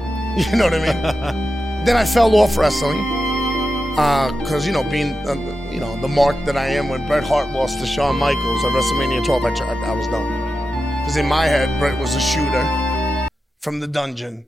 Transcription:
0.01 upright piano C2, sub bass C2, ambient pad G3 G4 D#5, cello A3, marimba C4, violin A5
0.46 upright piano G3 D#4, cello G3, marimba C5, violin G5
0.68 marimba C4
0.89 upright piano C4 D#4, marimba G4
1.11 marimba D#4
1.33 upright piano G3 D#4, cello G3, marimba C4, violin G5
1.78 upright piano C4 D#4, marimba D#4
2.00 marimba C4
2.22 upright piano G3 D#4, marimba D#4
2.44 marimba G4
2.66 sub bass G1, upright piano G2, ambient pad A#3 F4 D5, cello C4, marimba G4, violin C6
3.10 upright piano A#3 F4, marimba F5
3.32 marimba G4
3.53 upright piano D4 F4, marimba D5
3.75 marimba A#4
3.96 cello A#3, upright piano A#3 F4, marimba G4, violin A#5
4.40 cello G3, upright piano D4 F4, marimba A#4, violin G5
4.64 marimba G4
4.85 upright piano A#3 F4, marimba A#4
5.09 marimba D5
5.30 sub bass F1, upright piano F2, cello F3, ambient pad A3 D#5, marimba F4, violin F5
5.76 upright piano A3 F4, marimba D#5
5.99 marimba F4
6.22 upright piano D#4 F4, marimba C5
6.46 marimba A4
6.68 upright piano A3 F4 G5, marimba F4, violin G5
7.14 upright piano D#4 F4, marimba A4
7.37 marimba F4
7.61 upright piano A3 F4, marimba A4
7.85 marimba C5
8.08 sub bass A#1, upright piano A#1 C6, ambient pad A3 F4 D5, cello F4, viola G4, marimba A#4, violin C6
8.53 upright piano A3 F4, cello G4, marimba A5
8.76 marimba A#4
8.97 upright piano D4 F4, cello F4, viola F4, marimba F5
9.20 marimba D5
9.41 upright piano A3 F4 A#5, marimba A#4, violin A#5
9.85 cello D4, viola D4, upright piano D4 F4, marimba D5
10.07 marimba A#4
10.29 upright piano A3 F4, cello D#4, marimba D5
10.52 marimba F5
10.72 upright piano C2 A5, sub bass C2, ambient pad G3 G4 C5, marimba C4, viola D4, cello F4, violin A5
11.16 upright piano G3 D#4 G5, marimba C5, violin G5
11.40 marimba C4
11.60 upright piano C4 D#4, cello D#4, marimba G4
11.83 marimba D#4
12.04 upright piano G3 D#4 A5, marimba C4, violin A5
12.48 upright piano C4 D#4, viola C4, marimba D#4, cello F4
12.71 marimba C4
12.93 upright piano G3 D#4, viola D#4, marimba D#4, cello D#4
13.16 marimba G4

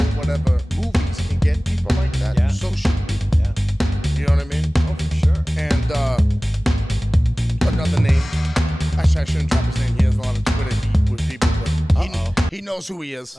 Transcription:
0.00 fingered electric bass G#1
0.11 closed hi-hat
0.23 fingered electric bass D#2, closed hi-hat
0.35 closed hi-hat
0.47 fingered electric bass F1, kick, closed hi-hat
0.59 closed hi-hat
0.71 fingered electric bass F1, open hi-hat
0.83 closed hi-hat
0.95 fingered electric bass F1, kick, snare, closed hi-hat
1.07 closed hi-hat
1.18 fingered electric bass F1, open hi-hat
1.30 fingered electric bass F1, closed hi-hat
1.42 fingered electric bass F1, kick, closed hi-hat
1.54 closed hi-hat
1.66 fingered electric bass F1, open hi-hat
1.78 closed hi-hat
1.90 fingered electric bass C2, kick, snare, closed hi-hat
2.02 closed hi-hat
2.13 fingered electric bass C2, open hi-hat
2.26 closed hi-hat
2.37 fingered electric bass G2, kick, closed hi-hat
2.49 closed hi-hat
2.61 fingered electric bass G1, open hi-hat
2.73 closed hi-hat
2.85 fingered electric bass G1, kick, snare, closed hi-hat
2.97 closed hi-hat
3.09 fingered electric bass G1, open hi-hat
3.21 fingered electric bass G1, closed hi-hat
3.33 fingered electric bass G1, kick, closed hi-hat
3.45 closed hi-hat
3.57 fingered electric bass G1, open hi-hat
3.69 closed hi-hat
3.80 fingered electric bass G1, kick, snare, closed hi-hat
3.92 closed hi-hat
4.04 fingered electric bass D2, open hi-hat
4.16 closed hi-hat
4.28 fingered electric bass D#2, kick, closed hi-hat
4.40 closed hi-hat
4.52 fingered electric bass D#2, open hi-hat
4.64 closed hi-hat
4.75 fingered electric bass D#2, kick, snare, closed hi-hat
4.87 closed hi-hat
4.99 fingered electric bass D#2, open hi-hat
5.11 fingered electric bass D#2, closed hi-hat
5.23 fingered electric bass D#2, kick, closed hi-hat
5.35 closed hi-hat
5.47 fingered electric bass D#2, open hi-hat
5.59 closed hi-hat
5.71 fingered electric bass A#1, kick, snare, closed hi-hat
5.83 closed hi-hat
5.95 fingered electric bass A#1, open hi-hat
6.07 closed hi-hat
6.18 fingered electric bass G#2, kick, closed hi-hat
6.31 closed hi-hat
6.42 fingered electric bass G#1, open hi-hat
6.54 closed hi-hat
6.66 fingered electric bass G#1, kick, snare, closed hi-hat
6.78 closed hi-hat
6.90 fingered electric bass G#1, open hi-hat
7.02 fingered electric bass G#1, closed hi-hat
7.14 fingered electric bass A#1, kick, closed hi-hat
7.26 closed hi-hat
7.37 fingered electric bass A#1, open hi-hat
7.50 closed hi-hat
7.61 fingered electric bass A#1, kick, snare, closed hi-hat, high tom
7.73 closed hi-hat, high tom
7.85 fingered electric bass F2, open hi-hat
7.97 closed hi-hat, mid tom
8.09 fingered electric bass D#2, kick, closed hi-hat, crash
8.21 closed hi-hat
8.33 fingered electric bass D#2, open hi-hat
8.45 closed hi-hat
8.57 fingered electric bass D#2, kick, snare, clap, closed hi-hat
8.69 closed hi-hat
8.80 fingered electric bass D#2, open hi-hat
8.92 fingered electric bass D#2, closed hi-hat
9.04 fingered electric bass D#2, kick, closed hi-hat
9.16 closed hi-hat
9.28 fingered electric bass D#2, open hi-hat
9.40 closed hi-hat
9.52 fingered electric bass A#1, kick, snare, clap, closed hi-hat
9.64 closed hi-hat
9.76 fingered electric bass A#1, open hi-hat
9.88 closed hi-hat
9.99 fingered electric bass G#2, kick, closed hi-hat
10.12 closed hi-hat
10.23 fingered electric bass G#1, open hi-hat
10.35 closed hi-hat
10.47 fingered electric bass G#1, kick, snare, clap, closed hi-hat
10.59 closed hi-hat
10.71 fingered electric bass G#1, open hi-hat
10.83 fingered electric bass G#1, closed hi-hat
10.95 fingered electric bass G#2, kick, closed hi-hat
11.07 closed hi-hat
11.18 fingered electric bass D#2, open hi-hat
11.30 closed hi-hat
11.42 fingered electric bass G#1, kick, snare, clap, closed hi-hat
11.54 closed hi-hat
11.66 fingered electric bass D#2, open hi-hat
11.78 closed hi-hat
11.90 fingered electric bass F1, kick, closed hi-hat
12.02 closed hi-hat
12.14 fingered electric bass F1, open hi-hat
12.26 closed hi-hat
12.37 fingered electric bass F1, kick, snare, clap, closed hi-hat

